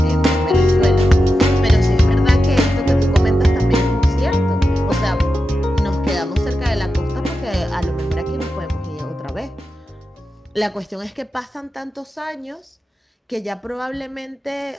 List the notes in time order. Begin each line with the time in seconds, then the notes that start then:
Already playing: D#2 C3 D#3 A#3 C4 D#4 G4 A#4
0.09 closed hi-hat
0.24 C4, snare, clap
0.50 F1 A#3 C4 D#4 F#4
0.54 G4 A#4, open hi-hat
0.68 closed hi-hat
0.82 F#1 F#2 C#4 G#4 A#4 F5, closed hi-hat
0.97 snare, closed hi-hat
1.11 F3, kick, closed hi-hat
1.26 closed hi-hat
1.40 F#1 C#4, snare, clap
1.56 closed hi-hat
1.69 A#1 A#3, kick, closed hi-hat
1.84 closed hi-hat
1.98 G#1 C#3, kick, closed hi-hat
2.27 F#1 C#4, kick, closed hi-hat
2.44 closed hi-hat
2.57 A#3, snare, clap
2.86 F1 F3 C#4 F4 G#4 C#5, closed hi-hat
3.01 closed hi-hat
3.15 F#1 F#2 C#4 F#4 G#4 A#4 F5, kick, closed hi-hat
3.44 A#3, kick, closed hi-hat
3.60 A#1, closed hi-hat
3.73 F3 A#4, snare
4.03 C#2 A#3, kick, closed hi-hat
4.18 closed hi-hat
4.32 F#2 C#3 A#4, closed hi-hat
4.61 F#1 C#4 F4 G#4 A#4, kick, closed hi-hat
4.76 closed hi-hat
4.90 A#1 A#3 C5, snare
5.05 closed hi-hat
5.20 C#2 C#3 D#4 F4 G#4 C5, kick, closed hi-hat
5.34 G#4, closed hi-hat
5.49 C#2 C#3, closed hi-hat
5.63 A#4, closed hi-hat
5.77 C#2 G#3, kick, closed hi-hat
5.93 closed hi-hat
6.06 F3 G#4, snare
6.22 closed hi-hat
6.36 C#2 G#3 G#4, kick, closed hi-hat
6.50 closed hi-hat
6.65 G#1 F3, kick, closed hi-hat
6.80 closed hi-hat
6.94 C2 C4 D#4 F4 G#4 C5, kick, closed hi-hat
7.09 closed hi-hat
7.23 G#3, snare
7.38 closed hi-hat
7.53 A#1 F3 D#4 F4 G#4 C5, kick, closed hi-hat
7.68 closed hi-hat
7.82 C2 C3 D#4 G4 A#4 C5, kick, closed hi-hat
7.98 snare
8.11 C4, kick, closed hi-hat
8.26 D#2, closed hi-hat
8.38 A#3 C5, snare
8.69 G2 C4, kick, closed hi-hat
8.84 closed hi-hat
8.98 C3 D#3 C5, closed hi-hat
9.28 C2 D#4 G4 A#4 D#5, kick, closed hi-hat
9.43 closed hi-hat
9.57 D#2 C4, snare
9.71 closed hi-hat
9.86 G1 A#3 D#4 G4 A#4 C5, closed hi-hat
10.01 closed hi-hat
10.14 A#1 A#2 C#4 F4 G#4 C#5, closed hi-hat
10.19 C#5
10.45 A#1 C#4, kick, closed hi-hat
10.61 closed hi-hat
10.74 G#3, snare
11.04 A#1 C#4, kick, closed hi-hat
11.18 closed hi-hat
11.32 A#2 F3, kick, closed hi-hat
11.62 F2 C#4 F4 G#4 C5, kick, closed hi-hat
11.77 closed hi-hat
11.91 G#2 C#4, snare
12.20 C#2 G#3 C#4 F4 G#4 C5, closed hi-hat
12.35 G#1, closed hi-hat